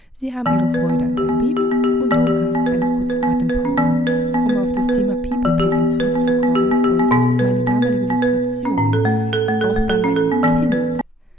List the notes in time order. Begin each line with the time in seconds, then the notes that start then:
0.46 E3 B3
0.74 B4
0.89 B3
1.17 G4
1.29 B3
1.57 G4
1.71 B3
1.84 G4
2.11 E3 B3
2.27 G4
2.55 B3
2.66 B4
2.82 B3
3.10 B4
3.23 B3
3.50 B4
3.65 C#4
3.78 E3 B3
4.07 B4
4.34 B3
4.49 B4
4.77 B3
4.89 B4
5.32 B3
5.45 E3
5.60 G4
5.72 B3
6.00 B4
6.15 B3
6.28 B4
6.43 B3
6.55 G4
6.71 B3
6.84 G4
6.99 B3
7.11 B2 B3
7.39 B4
7.67 B3
7.82 B4
8.10 B3
8.22 B4
8.65 C#4
8.78 A2
8.93 A4
9.05 A3
9.33 A4
9.49 A3
9.61 A4
9.76 A3
9.89 A4
10.04 C#4
10.16 A4
10.32 B3
10.43 E3 B3
10.72 B4